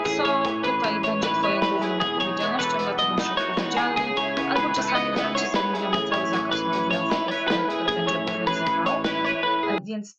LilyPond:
<<
  \new Staff \with { instrumentName = "Clean electric guitar" } { \time 5/4 \key a \lydian \tempo 4 = 153 gis'8 cis''4 b'4 cis''8 b'8 cis''8 b'8 gis'8 | gis'8 cis''4 b'4 dis''8 b'8 cis''8 b'8 gis'8 | gis'8 cis''4 b'4 dis''8 b'8 cis''8 b'8 gis'8 | gis'8 cis''4 b'4 cis''8 b'8 cis''8 b'8 gis'8 |
gis'8 cis''4 b'4 cis''8 b'8 cis''8 b'8 gis'8 | }
  \new Staff \with { instrumentName = "Clean electric guitar" } { \time 5/4 \key a \lydian << { r8 e'8 cis'8 gis'8 cis'4 e'8 b'4 e'8 | r8 dis'8 b8 a'8 b4 dis'8 fis'4 dis'8 | r8 e'8 b8 gis'8 a16 b8. e'8 gis'4 e'8 | r8 e'8 cis'8 gis'8 cis'4 e'8 b'4 e'8 |
r8 e'8 cis'8 gis'8 cis'4 e'8 b'4 e'8 | } \\ { <a, e>4 e4. e4. a,4 | e,4 e4. b,4. e,4 | cis4 e4. gis,4. cis4 | a,4 e4. e4. a,4 |
a,4 e4. e4. a,4 | } >> }
  \new Staff \with { instrumentName = "Fingered electric bass" } { \clef bass \time 5/4 \key a \lydian a,,8 a,,8 a,8 a,,8 a,,2 r4 | e,,8 e,,4 e,,2 r4. | cis,8 cis,8 cis8 cis,8 cis,2 r4 | a,,8 a,,4 a,,2 r4. |
a,,8 a,,8 a,8 a,,8 a,,2 r4 | }
  \new DrumStaff \with { instrumentName = "Drums" } \drummode { \time 5/4 <hh bd>8 <hh bd>8 <hh bd>8 <hh bd>8 <hh bd sn>8 hh8 <hh sn>8 hh8 <hh sn>8 <hh sn>8 | <hh bd>8 <hh bd>8 hh8 <hh bd>8 hh8 hh8 <hh sn>8 <hh sn>8 <hh sn>8 hh8 | <hh bd>8 <hh bd>8 <hh bd sn>8 <hh bd sn>8 <hh bd sn>8 hh8 <hh sn>8 hh8 <hh sn>8 hh8 | <hh bd>8 <hh bd>8 hh8 <hh bd>8 hh8 hh8 <hh sn>8 hh8 <hh sn>8 hh8 |
<hh bd>8 <hh bd>8 <hh bd>8 <hh bd>8 <hh bd>8 hh8 <hh sn>8 hh8 r4 | }
>>